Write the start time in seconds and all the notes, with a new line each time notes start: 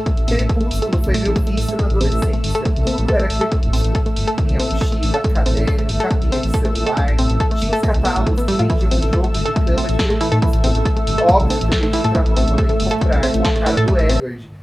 Already playing: A2 A3 A4 E5 E6
0.06 A3, kick, closed hi-hat
0.17 A1, closed hi-hat
0.28 A1 C4, open hi-hat
0.39 A1, closed hi-hat
0.49 A4, kick, closed hi-hat
0.61 A3, closed hi-hat
0.71 G1, open hi-hat
0.82 A4, closed hi-hat
0.93 A3, kick, closed hi-hat
1.04 C2, closed hi-hat
1.14 A3, open hi-hat
1.25 A1, closed hi-hat
1.36 A3, kick, closed hi-hat
1.47 A3, closed hi-hat
1.57 A1 A3, open hi-hat
1.69 A3, closed hi-hat
1.79 A3, kick, closed hi-hat
1.90 A1, closed hi-hat
2.00 A1 C4, open hi-hat
2.12 A1, closed hi-hat
2.22 A4, kick, closed hi-hat
2.33 A3, closed hi-hat
2.44 G1, open hi-hat
2.55 A4, closed hi-hat
2.65 A3, kick, closed hi-hat
2.76 C2, closed hi-hat
2.87 C4, open hi-hat
2.98 A1, closed hi-hat
3.08 A4, kick, closed hi-hat
3.20 A3, closed hi-hat
3.30 A1, open hi-hat
3.41 A4, closed hi-hat
3.52 A3, kick, closed hi-hat
3.63 A1, closed hi-hat
3.73 A1 C4, open hi-hat
3.84 A1, closed hi-hat
3.95 A4, kick, closed hi-hat
4.06 A3, closed hi-hat
4.16 G1, open hi-hat
4.27 A4, closed hi-hat
4.38 A3, kick, closed hi-hat
4.49 C2, closed hi-hat
4.60 C4, open hi-hat
4.71 A1, closed hi-hat
4.81 A4, kick, closed hi-hat
4.92 A3, closed hi-hat
5.03 A1, open hi-hat
5.14 A4, closed hi-hat
5.24 A3, kick, closed hi-hat
5.35 A1, closed hi-hat
5.46 A1 C4, open hi-hat
5.57 A1, closed hi-hat
5.67 A4, kick, closed hi-hat
5.79 A3, closed hi-hat
5.89 G1, open hi-hat
6.00 A4, closed hi-hat
6.11 A3, kick, closed hi-hat
6.22 C2, closed hi-hat
6.32 C4, open hi-hat
6.43 A1, closed hi-hat
6.54 A4, kick, closed hi-hat
6.65 A3, closed hi-hat
6.75 A1, open hi-hat
6.86 A4, closed hi-hat
6.97 A3, kick, closed hi-hat
7.08 A1, closed hi-hat
7.19 A1 C4, open hi-hat
7.30 A1, closed hi-hat
7.40 A4, kick, closed hi-hat
7.51 A3, closed hi-hat
7.62 G1, open hi-hat
7.73 A4, closed hi-hat
7.83 A3, kick, closed hi-hat
7.94 C2, closed hi-hat
8.05 B3, open hi-hat
8.16 A1, closed hi-hat
8.26 A3, kick, closed hi-hat
8.38 B3, closed hi-hat
8.48 G3, open hi-hat
8.59 A2 F4, closed hi-hat
8.70 A2 E3 A3 E4, kick, closed hi-hat
8.81 A1, closed hi-hat
8.91 A1 C4, open hi-hat
9.02 A1, closed hi-hat
9.13 A4, kick, closed hi-hat
9.24 A3, closed hi-hat
9.34 G1, open hi-hat
9.46 A4, closed hi-hat
9.56 A3, kick, closed hi-hat
9.67 C2, closed hi-hat
9.78 C4, open hi-hat
9.89 A1, closed hi-hat
9.99 A4, kick, snare, closed hi-hat
10.10 A3, closed hi-hat
10.21 E3 A3 E4, open hi-hat
10.32 A2 A4, closed hi-hat
10.42 E3 A3 E4, kick, closed hi-hat
10.53 A1, closed hi-hat
10.64 A1 C4, open hi-hat
10.75 A1, closed hi-hat
10.86 A4, kick, closed hi-hat
10.97 A3, closed hi-hat
11.07 G1, open hi-hat
11.18 A4, closed hi-hat
11.29 A3, kick, closed hi-hat
11.40 C2, closed hi-hat
11.50 C4, open hi-hat
11.61 A1, closed hi-hat
11.72 A4, kick, snare, closed hi-hat
11.83 A3, closed hi-hat
11.93 E3 A3 E4, open hi-hat
12.04 A2 A4, closed hi-hat
12.15 E3 A3 E4, kick, closed hi-hat
12.26 A1, closed hi-hat
12.37 A1 C4, open hi-hat
12.48 A1, closed hi-hat
12.58 A4, kick, closed hi-hat
12.69 A3, closed hi-hat
12.80 G1, open hi-hat
12.91 A4, closed hi-hat
13.01 A3, kick, closed hi-hat
13.12 C2, closed hi-hat
13.23 C4, open hi-hat
13.34 A1, closed hi-hat
13.44 A4, kick, snare, closed hi-hat
13.56 A3, closed hi-hat
13.66 E3 A3 E4, open hi-hat
13.77 A2 A4, closed hi-hat
13.88 A3, kick, closed hi-hat
13.99 A1, closed hi-hat
14.09 A1 C4, open hi-hat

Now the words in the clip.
Crepúsculo foi meu vício na adolescência. Tudo era crepúsculo. Minha mochila, caderno, capinha de celular. Tinha os catálogos que vendiam um jogo de cama de crepúsculo. Óbvio que eu pedi pra mamãe comprar com a cara do Edward